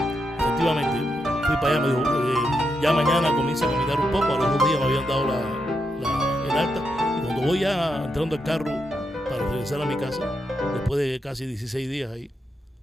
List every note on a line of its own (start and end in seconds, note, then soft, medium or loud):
0.00 0.40 A#1 medium
0.00 0.37 G4 medium
0.00 0.40 G5 medium
0.39 0.80 A#3 medium
0.39 0.80 G4 medium
0.39 0.61 A#4 medium
0.39 0.62 A#5 loud
0.61 0.82 A4 medium
0.61 0.83 A5 medium
0.83 1.22 D3 medium
0.83 1.22 A#3 medium
0.83 1.23 G4 medium
0.83 1.25 G5 loud
1.25 1.65 A#1 medium
1.25 1.44 D5 medium
1.25 1.45 D6 loud
1.43 1.64 F5 medium
1.43 1.65 F6 loud
1.65 2.03 A#3 medium
1.65 2.03 F4 medium
1.65 2.03 D#5 medium
1.65 2.05 D#6 loud
2.05 2.41 D3 medium
2.05 2.42 A#3 medium
2.05 2.42 F4 medium
2.05 2.33 D5 medium
2.05 2.34 D6 loud
2.35 2.45 C6 medium
2.45 2.85 D2 medium
2.45 2.51 A#5 loud
2.52 2.58 A5 medium
2.59 2.85 A#4 medium
2.59 2.86 A#5 loud
2.86 3.22 A#3 medium
2.86 3.22 F4 medium
2.86 3.05 D5 medium
2.86 3.06 D6 loud
3.06 3.24 C5 medium
3.06 3.25 C6 loud
3.25 3.60 D3 medium
3.25 3.60 A#3 medium
3.25 3.60 F4 medium
3.25 3.60 A#4 medium
3.25 3.62 A#5 loud
3.61 4.01 B1 medium
3.61 4.18 B4 medium
3.61 4.22 B5 loud
4.02 4.38 G3 medium
4.02 4.38 G4 medium
4.21 4.40 E5 medium
4.21 4.41 E6 loud
4.40 4.77 D3 medium
4.40 4.77 G3 medium
4.40 4.78 G4 medium
4.40 4.60 D5 medium
4.40 4.60 D6 loud
4.60 6.03 C5 loud
4.60 6.06 C6 loud
4.82 5.22 C2 medium
5.24 5.62 A3 medium
5.24 5.62 G4 medium
5.67 6.03 E3 medium
5.67 6.03 A3 medium
5.67 6.04 G4 medium
6.05 6.49 C#2 medium
6.05 6.12 C#6 loud
6.14 6.20 D6 medium
6.20 6.49 C#5 medium
6.20 6.50 C#6 loud
6.50 6.95 A#3 medium
6.50 6.95 G4 medium
6.50 6.84 A4 medium
6.50 6.86 A5 loud
6.85 6.97 A#5 medium
6.98 7.40 E3 soft
6.98 7.40 A#3 soft
6.98 7.40 G4 medium
6.98 7.30 A4 medium
6.98 7.32 A5 medium
7.30 7.42 G5 medium
7.42 7.90 D2 medium
7.42 8.38 F#4 medium
7.42 8.41 F#5 medium
7.91 8.37 A3 soft
7.91 8.37 D4 medium
8.44 8.87 D3 soft
8.44 8.87 A3 soft
8.44 8.87 D4 soft
8.66 8.90 E5 medium
8.91 9.36 G1 soft
8.91 9.13 D5 medium
9.14 9.25 B4 medium
9.26 9.37 C5 medium
9.39 9.78 D3 soft
9.39 9.79 G3 soft
9.39 9.79 D4 soft
9.39 9.82 B4 medium
9.82 10.18 D3 soft
9.82 10.18 G3 soft
9.82 10.19 D4 soft
9.82 9.91 A4 medium
9.92 10.01 B4 medium
10.02 10.11 C5 medium
10.12 10.21 B4 medium
10.21 10.62 B1 medium
10.21 10.51 D5 medium
10.49 10.61 C5 medium
10.59 10.88 D3 soft
10.59 10.88 G3 soft
10.59 10.88 D4 medium
10.59 10.88 B4 medium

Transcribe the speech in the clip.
Efectivamente, fui para allá, me dijo, eh, ya mañana comienza a caminar un poco. A los dos días me habían dado la, la- el alta. Y cuando voy ya entrando al carro para regresar a mi casa, después de casi 16 días ahí,